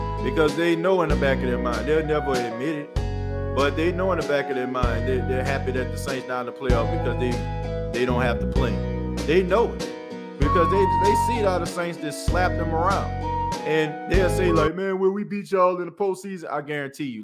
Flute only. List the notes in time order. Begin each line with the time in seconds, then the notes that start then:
Already playing: B5
1.41 D#5
2.04 F#5
2.51 C#5
3.28 C#5
3.90 E5
4.36 F#5
4.85 D#5
5.15 F#5
5.78 D#5
6.70 F#5
7.01 G#5
7.65 E5
10.44 C#6
10.73 A#5
11.35 F#5
11.98 E5
12.30 D#5
12.76 F#5
13.23 A#5
13.55 G#5
13.86 F#5
14.17 G#5
14.48 C#6